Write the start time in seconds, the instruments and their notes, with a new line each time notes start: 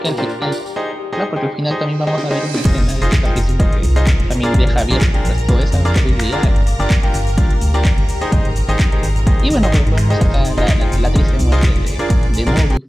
Already playing: ambient pad G4 D5 G5 A#5, string machine A#4 A#5
0.05 tambourine
0.17 grand piano D4 F4 G4 A#4 C5, tambourine
0.29 tambourine
0.42 grand piano D4 F4 G4 A#4 D5
0.52 tambourine
0.66 tambourine
0.76 grand piano D#4 G4 G#4 C5 D#5
1.13 grand piano D#4 G4 G#4 C5 D#5
1.36 grand piano D#4 G4 G#4 C5 G5
1.71 grand piano D#4 G4 G#4 C5 D#5, reverse cymbal
2.07 grand piano D#4 G4 G#4 C5 D#5
2.18 snare
2.31 grand piano D#4 G4 G#4 C5 D#5, snare
2.54 snare
2.65 fm bass F1, grand piano D#4 F4 G#4 C5 D#5, ambient pad F4, string machine A#4 A#5, kick, closed hi-hat, crash, impact, shaker
2.78 closed hi-hat
2.89 open hi-hat, shaker
3.01 fm bass F1, grand piano D#4 F4 G#4 C5 D#5, ambient pad C5, closed hi-hat, shaker
3.08 ambient pad G#5, kick
3.12 clap, closed hi-hat, shaker
3.25 grand piano D#4 F4 G#4 C5 G5, closed hi-hat
3.36 fm bass F1, open hi-hat, shaker
3.49 closed hi-hat, shaker
3.60 grand piano D#4 F4 G#4 C5 D#5, kick, closed hi-hat, shaker
3.73 closed hi-hat
3.83 fm bass C2, open hi-hat, shaker
3.96 grand piano D#4 F4 G#4 C5 D#5, closed hi-hat, shaker
4.07 kick, clap, closed hi-hat, shaker
4.20 fm bass F1, closed hi-hat
4.30 ambient pad A#4, open hi-hat, shaker
4.43 grand piano D4 F4 G#4 A#4 D5, closed hi-hat, shaker
4.54 fm bass A#1, grand piano D4 F4 G#4 A#4 D5, kick, closed hi-hat, shaker
4.67 closed hi-hat
4.78 open hi-hat, shaker
4.83 ambient pad F5
4.91 fm bass A#1, grand piano D4 F4 G#4 A#4 D5, closed hi-hat, shaker
4.99 ambient pad C6, kick, clap, closed hi-hat, shaker
5.14 grand piano D4 F4 G#4 A#4 G5, closed hi-hat
5.25 fm bass A#1, ambient pad D6, open hi-hat, shaker
5.38 closed hi-hat, shaker
5.49 grand piano D4 F4 G#4 A#4 D5, kick, closed hi-hat, shaker
5.61 closed hi-hat
5.72 fm bass F2, open hi-hat, shaker
5.85 grand piano D4 F4 G#4 A#4 D5, closed hi-hat, shaker
5.96 kick, clap, closed hi-hat, shaker
6.09 fm bass A#1, closed hi-hat
6.19 finger snap, open hi-hat, shaker
6.32 grand piano D4 F4 G#4 A#4 D5, closed hi-hat, shaker
6.43 fm bass G1, grand piano D4 F4 G4 A#4 D5, ambient pad G4, kick, closed hi-hat, shaker
6.56 closed hi-hat
6.65 ambient pad G5, open hi-hat, shaker
6.80 fm bass G1, grand piano D4 F4 G4 A#4 D5, closed hi-hat, shaker
6.89 ambient pad D5, kick, clap, closed hi-hat, shaker
7.03 grand piano D4 F4 G4 A#4 G5, closed hi-hat
7.14 fm bass G1, ambient pad A#5, open hi-hat, shaker
7.27 closed hi-hat, shaker
7.38 grand piano D4 F4 G4 A#4 D5, kick, closed hi-hat, shaker
7.50 closed hi-hat
7.61 fm bass D2, open hi-hat, shaker
7.74 grand piano D4 F4 G4 A#4 D5, closed hi-hat, shaker
7.85 kick, clap, closed hi-hat, shaker
7.98 fm bass G1, closed hi-hat
8.09 ambient pad G#4, open hi-hat, shaker
8.21 grand piano D#4 G4 G#4 C5 D#5, closed hi-hat, shaker
8.32 fm bass G#1, grand piano D#4 G4 G#4 C5 D#5, kick, closed hi-hat, shaker
8.38 ambient pad C6
8.45 closed hi-hat
8.56 ambient pad D#4, open hi-hat, shaker
8.68 fm bass G#1, grand piano D#4 G4 G#4 C5 D#5, closed hi-hat, shaker
8.79 kick, clap, closed hi-hat, shaker
8.92 grand piano D#4 G4 G#4 C5 G5, closed hi-hat
9.03 fm bass G#1, open hi-hat, shaker
9.16 closed hi-hat, shaker
9.27 grand piano D#4 G4 G#4 C5 D#5, kick, closed hi-hat, shaker
9.40 closed hi-hat
9.50 fm bass G#1, open hi-hat, shaker
9.63 grand piano D#4 G4 G#4 C5 D#5, closed hi-hat, shaker
9.74 kick, clap, closed hi-hat, shaker
9.87 fm bass G#2, closed hi-hat
9.98 finger snap, open hi-hat, shaker
10.10 grand piano D#4 G4 G#4 C5 D#5, closed hi-hat, shaker
10.21 fm bass F1, grand piano D#4 F4 G#4 C5 D#5, ambient pad F4, string machine D5 D6, kick, closed hi-hat, ride, shaker
10.34 closed hi-hat
10.45 open hi-hat, shaker
10.57 fm bass F1, grand piano D#4 F4 G#4 C5 D#5, closed hi-hat, shaker
10.68 kick, clap, closed hi-hat, ride, shaker
10.81 grand piano D#4 F4 G#4 C5 G5, closed hi-hat
10.92 fm bass F1, ambient pad C5 G#5, open hi-hat, shaker
11.05 closed hi-hat, shaker
11.16 grand piano D#4 F4 G#4 C5 D#5, kick, closed hi-hat, ride, shaker
11.28 closed hi-hat
11.39 fm bass C2, open hi-hat, shaker
11.52 grand piano D#4 F4 G#4 C5 D#5, closed hi-hat, shaker
11.63 kick, clap, closed hi-hat, ride, shaker
11.76 fm bass F1, closed hi-hat
11.86 ambient pad A#4, open hi-hat, shaker
11.99 grand piano D4 F4 G#4 A#4 D5, closed hi-hat, shaker
12.10 fm bass A#1, grand piano D4 G#4 D5, kick, closed hi-hat, ride, shaker
12.23 closed hi-hat
12.34 open hi-hat, shaker
12.38 ambient pad F5
12.47 fm bass A#1, grand piano D4 F4 G#4 A#4 D5, closed hi-hat, shaker
12.55 ambient pad C6, kick, clap, closed hi-hat, ride, shaker
12.70 grand piano D4 F4 G#4 A#4 G5, closed hi-hat